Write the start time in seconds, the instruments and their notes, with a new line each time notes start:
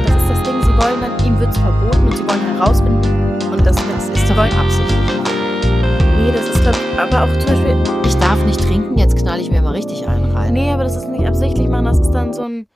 Already playing: clean electric guitar F3 A#3, alto saxophone A#4, ambient pad F5
0.06 fingered electric bass F1, clean electric guitar F2 C4, tine electric piano G#3 C4 D#4 F4, ambient pad G#3 D#6, alto saxophone G#4, kick, closed hi-hat
0.11 tine electric piano G5
0.45 clean electric guitar D#3, closed hi-hat
0.63 fingered electric bass G#1, kick
0.82 clean electric guitar D#3 G#3 C4, clap, closed hi-hat
1.01 muted fingered electric bass stroke
1.19 fingered electric bass G1, closed hi-hat
1.55 fingered electric bass G#1, clean electric guitar D#3, closed hi-hat
1.91 fingered electric bass G1, tine electric piano G#3 C4 D#4 F4, clean electric guitar G#3, kick, closed hi-hat
1.96 tine electric piano G4
2.11 cross-stick
2.29 clean electric guitar D#3 G#3 C4, clap, closed hi-hat
2.65 fingered electric bass G1, clean electric guitar G2, tine electric piano G3 A3 D4 F4, ambient pad G4 A#5, kick, closed hi-hat
2.70 tine electric piano A#3 G4
3.03 clean electric guitar G2 D4, closed hi-hat
3.41 clean electric guitar F3, closed hi-hat
3.59 fingered electric bass F1, kick
3.78 clean electric guitar F3 A#3 D4, clap, closed hi-hat
3.97 muted fingered electric bass stroke
4.15 fingered electric bass G1, alto saxophone G4, closed hi-hat
4.51 fingered electric bass F1, clean electric guitar F3, closed hi-hat
4.87 fingered electric bass G1, tine electric piano G3 A#3 D4 F4, clean electric guitar A#3, closed hi-hat
4.92 tine electric piano G4
5.08 alto saxophone C5, cross-stick
5.26 clean electric guitar F3 A#3 D4, alto saxophone A#4, clap, closed hi-hat
5.62 fingered electric bass A#1, closed hi-hat
5.83 alto saxophone C5
5.99 fingered electric bass D#2, clean electric guitar D#3 G4, tine electric piano A#3 C4 D#4 F4, ambient pad D#5 C6, kick, closed hi-hat
6.03 tine electric piano G4
6.37 clean electric guitar A#3, closed hi-hat
6.46 closed hi-hat
6.55 fingered electric bass F2, kick, cross-stick, closed hi-hat
6.65 closed hi-hat
6.74 clean electric guitar A#3 C4 G4, clap, closed hi-hat
6.93 muted fingered electric bass stroke
7.11 fingered electric bass D#2, closed hi-hat
7.47 fingered electric bass F2, clean electric guitar F2, tine electric piano G#3 C4 D#4 F4, ambient pad G#3 F5 D#6, closed hi-hat
7.51 tine electric piano G4
7.67 fingered electric bass D#2
7.84 tine electric piano G#3 C4 D#4 F4, clean electric guitar G#3, closed hi-hat
7.88 tine electric piano G4
8.04 fingered electric bass C2, cross-stick
8.22 fingered electric bass D2, clean electric guitar G#3 C4, clap, closed hi-hat
8.59 fingered electric bass F1, closed hi-hat
8.95 fingered electric bass A#1, clean electric guitar A#2 D4, tine electric piano A#3 C4 C#4 F4, ambient pad A#4 G#5 D6, alto saxophone A#4, kick, closed hi-hat
9.00 tine electric piano G#4
9.04 tine electric piano D4
9.33 clean electric guitar G#3, closed hi-hat
9.52 kick
9.70 clean electric guitar F3 G#3 D4, alto saxophone D5, cross-stick, closed hi-hat
10.07 fingered electric bass F1, closed hi-hat
10.44 clean electric guitar F3, alto saxophone F5, closed hi-hat
10.82 alto saxophone E5, closed hi-hat
11.17 fingered electric bass E1, clean electric guitar E3, tine electric piano B3 C#4 E4 F#4, cross-stick, closed hi-hat
11.22 tine electric piano G#4
11.54 fingered electric bass A#1, tine electric piano B3 C#4 E4 F#4, alto saxophone D#5, closed hi-hat
11.58 tine electric piano G#4
11.91 fingered electric bass D#2, clean electric guitar D#3 G4, tine electric piano A#3 C4 D#4 F4, ambient pad C5 G5 A#5, alto saxophone D5, kick, closed hi-hat
11.96 tine electric piano F#4
12.02 tine electric piano G4
12.29 clean electric guitar C4, closed hi-hat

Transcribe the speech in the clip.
Das ist das Ding. Sie wollen dann, ihnen wird's verboten und sie wollen herausfinden. Und Das, das, das ist sie doch wollen, absichtlich machen. Nee, das ist, glaube ich, aber auch zum Beispiel. Ich darf nicht trinken, jetzt knall ich mir mal richtig einen rein. Nee, aber das ist nicht absichtlich machen. Das ist dann so ein.